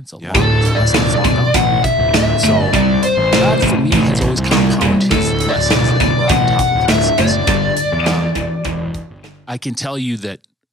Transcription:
0.35 D1 D2 A2 A4, kick, closed hi-hat
0.65 closed hi-hat
0.75 D5
0.80 D1
0.94 D2 B2, snare, closed hi-hat
1.15 D5
1.24 D1 D2 B2, kick, closed hi-hat
1.54 A1 D2 B2 F#5, kick, closed hi-hat
1.84 E5, kick, closed hi-hat
1.99 D1
2.14 D2 A2 E5, snare, closed hi-hat
2.43 G1 D2 A2, closed hi-hat
2.62 D5
2.73 C2 C3 G3 D5, kick, closed hi-hat
3.03 C5, closed hi-hat
3.17 A1
3.33 C3 A3, snare, closed hi-hat
3.62 A1 C3 A3, kick, closed hi-hat
3.92 A1 C3 A3, kick, closed hi-hat
4.21 kick, closed hi-hat
4.37 C2
4.51 C3 G3, snare, closed hi-hat
4.81 E1 C3 G3, closed hi-hat
5.11 D1 D2 A2 A4, kick, closed hi-hat
5.40 closed hi-hat
5.49 D5
5.56 D1
5.70 D2 B2, snare, closed hi-hat
5.89 D5
6.00 D1 D2 B2, kick, closed hi-hat
6.28 A1 D2 B2 F#5, kick, closed hi-hat
6.59 kick, closed hi-hat
6.75 D1
6.88 D2 A2 E5, snare, closed hi-hat
7.18 F#1 D2 A2 D5, closed hi-hat
7.47 G1 G2 D3, kick, closed hi-hat
7.77 closed hi-hat
7.92 E2
8.06 G2 E3, snare, closed hi-hat
8.35 E1 G2 E3, kick, closed hi-hat
8.65 E1 G2 E3, kick, closed hi-hat
8.94 kick, closed hi-hat
9.10 G1
9.23 G2 D3, snare, closed hi-hat
9.53 B1 G2 D3, closed hi-hat

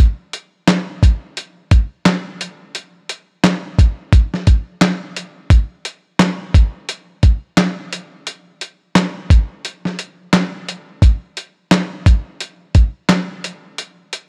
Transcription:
0.33 closed hi-hat
0.68 snare, clap, closed hi-hat
1.03 kick, closed hi-hat
1.37 closed hi-hat
1.71 kick, closed hi-hat
2.06 snare, clap, closed hi-hat
2.41 closed hi-hat
2.75 closed hi-hat
3.09 closed hi-hat
3.44 snare, clap, closed hi-hat
3.79 kick, closed hi-hat
4.13 kick, closed hi-hat
4.34 snare
4.47 kick, closed hi-hat
4.81 snare, clap, closed hi-hat
5.16 closed hi-hat
5.50 kick, closed hi-hat
5.85 closed hi-hat
6.19 snare, clap, closed hi-hat
6.54 kick, closed hi-hat
6.89 closed hi-hat
7.23 kick, closed hi-hat
7.57 snare, clap, closed hi-hat
7.93 closed hi-hat
8.27 closed hi-hat
8.61 closed hi-hat
8.95 snare, clap, closed hi-hat
9.30 kick, closed hi-hat
9.65 closed hi-hat
9.85 snare
9.99 closed hi-hat
10.33 snare, clap, closed hi-hat
10.69 closed hi-hat
11.02 kick, closed hi-hat
11.37 closed hi-hat
11.71 snare, clap, closed hi-hat
12.06 kick, closed hi-hat
12.40 closed hi-hat
12.75 kick, closed hi-hat
13.09 snare, clap, closed hi-hat
13.44 closed hi-hat
13.78 closed hi-hat
14.13 closed hi-hat

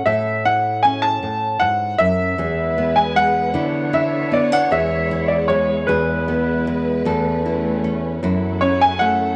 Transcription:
0.06 A2 A4 E5
0.45 E4 F#5
0.83 C#4 G#5
1.02 A5
1.23 A2
1.60 G#2 F#5
1.98 F#2 E5
2.38 E2 G#3 E4 G#4 B4
2.78 B3
2.96 G#5
3.16 G#3 F#5
3.54 D3 B3 D4 E4 C#5
3.93 E4 E5
4.32 B3 D5
4.52 D4 F#5
4.71 E2 G#3 E4 G#4 E5
5.11 E4
5.28 D5
5.48 G#3 C#5
5.87 E2 E4 G#4 B4
6.28 B3
6.67 G#3
7.05 E2 E3 A3 C#4 A4
7.46 E4
7.84 C#4
8.22 F#2 F#3 E4 A4
8.61 C#4 C#5
8.81 G#5
8.99 A3 F#5

